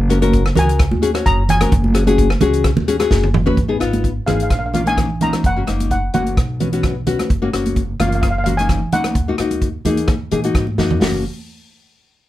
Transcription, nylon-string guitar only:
0.09 0.17 C#4 medium
0.09 0.17 F#4 medium
0.09 0.17 A#4 loud
0.22 0.43 C#4 loud
0.22 0.43 F#4 medium
0.22 0.43 A#4 loud
0.56 0.84 C#4 medium
0.56 0.84 F#4 medium
0.56 0.84 A#4 medium
1.02 1.10 C#4 medium
1.02 1.10 F#4 medium
1.02 1.10 G#4 medium
1.14 1.42 C#4 medium
1.14 1.42 F#4 medium
1.14 1.42 C#5 medium
1.61 1.72 C#4 medium
1.61 1.72 F#4 medium
1.61 1.72 A#4 medium
1.94 2.02 C#4 medium
1.94 2.02 F#4 medium
1.94 2.02 G#4 medium
2.07 2.28 C#4 medium
2.07 2.28 F#4 medium
2.07 2.28 G#4 loud
2.41 2.70 C#4 medium
2.41 2.70 F#4 medium
2.41 2.70 G#4 loud
2.88 2.95 C#4 medium
2.88 2.95 F#4 medium
2.88 2.95 G#4 loud
2.99 3.27 C#4 medium
2.99 3.28 F#4 medium
2.99 3.27 G#4 medium
3.46 3.57 C#4 loud
3.46 3.57 F#4 medium
3.46 3.57 B4 loud
3.68 3.76 B3 medium
3.68 3.76 D#4 medium
3.68 3.76 G#4 medium
3.80 4.09 B3 medium
3.80 4.09 D#4 medium
3.80 4.09 F4 medium
4.27 4.50 B3 medium
4.27 4.50 D#4 medium
4.27 4.50 G#4 medium
4.74 4.81 A#3 medium
4.74 4.81 C#4 medium
4.74 4.81 F4 medium
4.86 5.07 A#3 medium
4.86 5.07 C#4 medium
4.86 5.07 D#4 medium
5.21 5.42 A#3 medium
5.21 5.42 C#4 medium
5.21 5.42 D#4 medium
5.56 5.63 A#3 medium
5.56 5.63 C#4 medium
5.56 5.63 F#4 medium
5.67 5.95 A#3 medium
5.67 5.95 C#4 medium
5.67 5.95 D#4 medium
6.14 6.37 A#3 medium
6.14 6.37 C#4 medium
6.14 6.37 F#4 medium
6.60 6.68 B3 medium
6.60 6.67 C#4 medium
6.60 6.67 F#4 medium
6.73 6.93 B3 medium
6.73 6.94 C#4 medium
6.73 6.93 F#4 medium
7.07 7.28 B3 medium
7.07 7.28 C#4 medium
7.07 7.28 F#4 medium
7.42 7.48 A#3 medium
7.42 7.49 C#4 medium
7.42 7.49 F#4 medium
7.53 7.81 A#3 medium
7.53 7.81 C#4 medium
7.53 7.81 F#4 medium
8.00 8.28 A#3 medium
8.00 8.28 C#4 medium
8.00 8.28 F4 medium
8.46 8.53 A#3 medium
8.46 8.54 C#4 medium
8.46 8.53 F#4 medium
8.59 8.80 A#3 medium
8.59 8.80 C#4 medium
8.59 8.79 D#4 medium
8.93 9.14 A#3 medium
8.93 9.14 C#4 medium
8.93 9.14 D#4 medium
9.28 9.35 A#3 medium
9.28 9.35 D#4 medium
9.28 9.35 F#4 medium
9.40 9.68 A#3 medium
9.40 9.67 D#4 medium
9.40 9.68 F#4 medium
9.85 10.14 A#3 medium
9.85 10.14 D#4 medium
9.85 10.14 G#4 loud
10.32 10.39 A#3 medium
10.32 10.39 D#4 medium
10.32 10.39 G#4 loud
10.44 10.65 A#3 medium
10.44 10.65 D#4 medium
10.44 10.65 F#4 medium
10.79 11.00 A#3 medium
10.79 10.99 D#4 medium
10.79 11.00 F#4 loud
11.01 11.23 A#3 medium
11.01 11.23 C#4 medium
11.01 11.23 F#4 medium

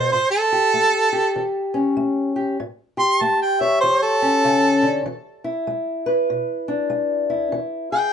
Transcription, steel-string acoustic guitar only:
0.00 0.12 B2 medium
0.13 0.69 A2 medium
0.52 1.12 G4 medium
0.74 1.31 A3 medium
1.13 2.35 G4 medium
1.36 1.93 E3 medium
1.74 2.57 C#4 medium
1.97 2.54 A3 medium
2.36 2.57 G4 medium
2.60 3.16 A2 medium
2.97 5.04 G4 medium
3.21 3.78 A3 medium
3.61 5.05 C#5 medium
3.83 4.40 E3 medium
4.22 5.04 C#4 medium
4.44 4.82 C#3 medium
4.83 5.05 D3 medium
5.06 5.63 E3 medium
5.44 7.29 E4 medium
5.67 6.25 G#3 medium
6.06 8.12 B4 medium
6.30 6.87 B2 medium
6.68 7.55 D4 medium
6.90 7.48 G#3 medium
7.30 7.92 E4 medium
7.52 8.10 E3 medium
7.92 8.12 G#4 medium

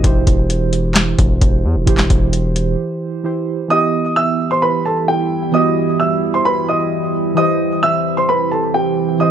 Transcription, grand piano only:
3.70 4.14 D#5 medium
3.70 4.13 D#6 loud
4.16 4.49 E5 medium
4.16 4.49 E6 loud
4.51 4.61 C5 medium
4.51 4.61 C6 medium
4.62 4.83 B4 medium
4.62 4.82 B5 loud
4.86 5.06 A4 medium
4.86 5.06 A5 medium
5.08 5.52 G4 medium
5.08 5.51 G5 medium
5.54 5.97 D#5 medium
5.54 5.97 D#6 medium
6.00 6.32 E5 medium
6.00 6.32 E6 medium
6.34 6.45 C5 medium
6.34 6.44 C6 medium
6.45 6.66 B4 medium
6.45 6.66 B5 loud
6.69 7.33 D#5 medium
6.69 7.33 D#6 medium
7.37 7.80 D#5 medium
7.37 7.80 D#6 loud
7.83 8.15 E5 medium
7.83 8.15 E6 loud
8.17 8.28 C5 medium
8.17 8.27 C6 medium
8.29 8.49 B4 medium
8.29 8.49 B5 medium
8.52 8.72 A4 medium
8.52 8.72 A5 medium
8.74 9.18 G4 medium
8.74 9.17 G5 medium
9.20 9.30 D#5 medium
9.20 9.30 D#6 medium

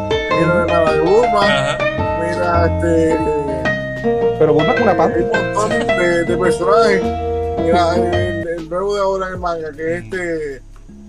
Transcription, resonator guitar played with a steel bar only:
0.11 0.30 A4 medium
0.31 0.68 C5 medium
0.68 0.85 D#5 medium
0.87 1.21 D#5 medium
1.23 1.42 F5 medium
1.42 1.76 D#5 loud
1.80 3.43 D#5 medium
3.65 4.59 D#5 medium
4.59 4.76 E5 medium
4.77 5.33 C5 medium
5.34 5.72 C5 medium
5.71 5.76 D#5 medium
5.89 7.53 E5 medium
8.13 8.43 D#5 medium

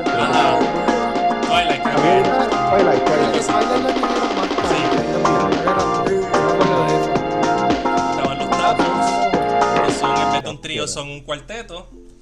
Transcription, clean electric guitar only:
0.07 0.32 F5 medium
0.21 0.55 A#3 medium
0.21 0.55 C4 medium
0.21 0.55 F4 medium
0.21 0.55 G#4 medium
0.33 0.59 A#5 medium
0.88 1.09 A#3 loud
0.88 1.09 D4 loud
0.88 1.10 G#4 loud
1.30 1.58 A#3 medium
1.30 1.58 D4 medium
1.30 1.58 G#4 medium
1.85 2.12 A#3 loud
1.85 2.12 D4 loud
1.85 2.13 G#4 loud
2.39 2.51 A#3 medium
2.39 2.52 D4 medium
2.39 2.52 G#4 medium
2.51 2.96 G#3 medium
2.51 2.96 D#4 medium
2.51 2.97 F4 medium
2.51 2.97 G4 loud
3.06 3.27 G#3 loud
3.06 3.27 D#4 loud
3.06 3.28 F4 loud
3.06 3.28 G4 loud
3.48 3.76 G#3 medium
3.48 3.76 D#4 medium
3.48 3.76 F4 medium
3.48 3.76 G4 loud
4.03 4.30 G#3 loud
4.03 4.30 D#4 loud
4.03 4.30 F4 loud
4.03 4.31 G4 loud
4.58 4.91 G#3 medium
4.58 4.91 D#4 medium
4.58 4.91 F4 medium
4.58 4.92 G4 loud
5.24 5.46 D4 loud
5.24 5.46 D#4 loud
5.24 5.46 F4 loud
5.24 5.46 G4 loud
5.66 6.00 D4 medium
5.66 6.00 D#4 medium
5.66 6.00 F4 medium
5.66 6.01 G4 loud
6.33 6.48 D4 loud
6.33 6.49 D#4 loud
6.33 6.49 F4 loud
6.33 6.49 G4 loud
6.61 7.03 D4 medium
6.61 7.03 D#4 medium
6.61 7.03 F4 medium
6.61 7.04 A#4 medium
7.43 7.64 C4 loud
7.43 7.64 F4 loud
7.43 7.64 G#4 loud
7.43 7.64 A#4 loud
7.85 8.18 C4 medium
7.85 8.18 F4 medium
7.85 8.19 G#4 medium
7.85 8.19 A#4 loud
8.51 8.67 C4 loud
8.51 8.67 F4 loud
8.51 8.67 G#4 loud
8.51 8.67 C5 loud
8.79 9.21 C4 medium
8.79 9.21 F4 medium
8.79 9.22 G#4 medium
8.79 9.22 A#4 loud
9.61 9.82 D4 loud
9.61 9.82 F4 loud
9.61 9.82 G#4 loud
9.61 9.83 A#4 loud
10.03 10.37 D4 medium
10.03 10.37 F4 medium
10.03 10.37 G#4 medium
10.03 10.37 A#4 loud

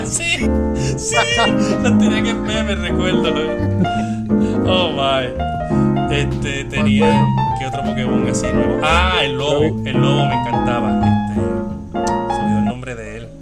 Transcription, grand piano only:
0.40 0.94 F3 medium
0.40 0.94 A3 medium
0.40 0.95 C4 medium
0.40 0.95 D4 medium
0.40 0.96 C5 medium
1.01 1.12 A4 medium
1.14 1.35 D5 medium
1.37 1.68 C5 medium
1.46 2.00 G3 medium
1.46 2.00 G#3 medium
1.46 2.00 C4 medium
1.46 2.00 D#4 medium
1.71 1.83 D#5 medium
2.05 2.50 F3 medium
2.05 2.51 G#3 medium
2.05 2.51 C4 medium
2.05 2.51 D4 medium
2.54 3.08 D5 medium
2.87 3.08 F#3 medium
2.87 3.09 G#3 medium
2.87 3.09 B3 medium
2.87 3.09 D#4 medium
3.10 3.87 F3 medium
3.10 3.87 G3 medium
3.10 3.87 A#3 medium
3.10 3.87 D4 medium
3.10 3.24 A#4 medium
3.26 3.47 D#5 medium
3.48 3.80 D5 medium
3.84 3.95 F5 loud
4.29 4.50 F3 medium
4.29 4.50 A3 medium
4.29 4.51 B3 medium
4.29 4.51 D4 medium
4.53 5.28 F#3 medium
4.53 5.29 A#3 medium
4.53 5.29 C4 medium
4.53 5.29 D#4 medium
4.68 5.21 D#5 medium
5.25 5.37 C5 medium
5.39 5.60 F5 medium
5.60 5.92 D#5 medium
5.70 6.69 F3 medium
5.70 6.69 G#3 medium
5.70 6.70 C4 medium
5.70 6.70 D#4 medium
5.96 6.03 F5 medium
7.02 7.13 A5 loud
7.15 7.36 A#5 loud
7.38 7.49 A5 loud
7.51 7.72 G5 medium
7.73 7.84 F5 medium
7.87 8.07 D#5 medium
8.06 8.51 G3 medium
8.06 8.51 A3 medium
8.06 8.51 C4 medium
8.06 8.52 D#4 medium
8.06 8.20 G4 medium
8.21 8.42 C5 medium
8.44 8.55 D#5 loud
8.53 8.74 F3 medium
8.53 8.74 A3 medium
8.53 8.74 C4 medium
8.53 8.75 D4 medium
8.57 8.78 D5 medium
8.78 8.89 C5 medium
8.91 9.12 A#4 medium
9.12 9.91 A4 medium
9.94 10.15 F3 medium
9.94 10.15 G#3 medium
9.94 10.15 B3 medium
9.94 10.15 D#4 medium
10.19 10.30 F5 medium
10.32 10.53 A#5 loud
10.52 10.98 F3 medium
10.52 10.98 G#3 medium
10.52 10.98 B3 medium
10.52 10.98 D#4 medium
10.52 10.85 G#5 medium
10.88 11.00 F5 medium
11.03 11.24 G#5 loud
11.36 11.56 F3 medium
11.36 11.56 G#3 medium
11.36 11.57 A#3 medium
11.36 11.57 C#4 medium
11.94 12.39 F3 medium
11.94 12.39 G#3 medium
11.94 12.39 A#3 medium
11.94 12.39 C#4 medium
11.94 12.06 F5 medium
12.04 12.06 A5 medium
12.08 12.29 A#5 loud
12.30 12.62 G#5 loud
12.66 12.71 F5 medium

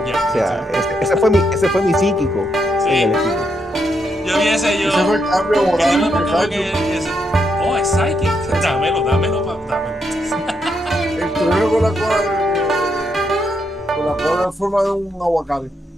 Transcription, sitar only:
0.00 0.12 D5 soft
0.14 0.73 A4 medium
0.74 1.33 G4 medium
1.33 1.63 A4 medium
1.64 2.53 G4 medium
1.94 2.22 D5 soft
2.54 3.13 G4 medium
3.14 3.33 D#4 medium
3.33 3.76 F4 medium
3.75 4.30 D#4 medium
4.04 4.32 D5 soft
4.34 4.64 D4 medium
4.64 4.93 D#4 medium
4.93 5.54 D4 medium
5.24 5.51 D5 soft
5.54 5.83 C4 medium
5.84 6.39 D4 medium
6.14 6.41 D5 soft
6.74 7.04 D#4 medium
7.05 7.34 F4 medium
7.35 8.25 G4 medium
7.64 7.91 D5 soft
8.25 8.54 A4 medium
8.54 9.39 G4 medium
9.12 9.40 D5 soft
10.01 10.63 D#4 medium
10.32 10.59 D5 soft
10.62 10.92 F4 medium
10.90 11.35 D#4 medium
11.21 11.49 D5 soft
11.35 11.51 D4 medium
11.51 11.97 D#4 medium
11.96 12.10 F4 medium
12.10 12.54 G4 medium
12.40 12.67 D5 soft
12.55 12.68 F4 medium
12.70 13.14 F4 medium
13.00 13.27 D5 soft
13.14 13.29 G4 medium
13.29 14.18 A4 medium
13.59 13.87 D5 soft
13.89 14.16 D5 soft
14.19 14.45 F4 medium

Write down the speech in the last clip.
O sea, ese, ese fue mi, ese fue mi psíquico Sí. en el equipo. Yo vi ese yo. Ese fue el cambio ¿Qué tipo de moral. Pokémon Pikachu. que es ese? Oh, es Psychic. Dámelo, dámelo, pa- dámelo. El trueno con la cola de, de- Con la cola en forma de un aguacate.